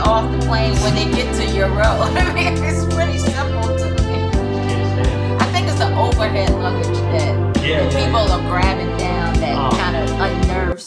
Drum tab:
HH |xxxxxx|xxxxxx|xxxxxx|xxxxxx|
SD |--oo--|---o--|--oo--|---o--|
BD |o-o--o|o----o|o-o--o|o----o|

HH |xxxxxx|
SD |--oo--|
BD |o-o--o|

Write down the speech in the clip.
off the plane when they get to your row. I mean, it's pretty simple to me. Just can't stand it. I think it's the overhead luggage that, Yeah, that yeah, people yeah. are grabbing down that Oh, kind of unnerves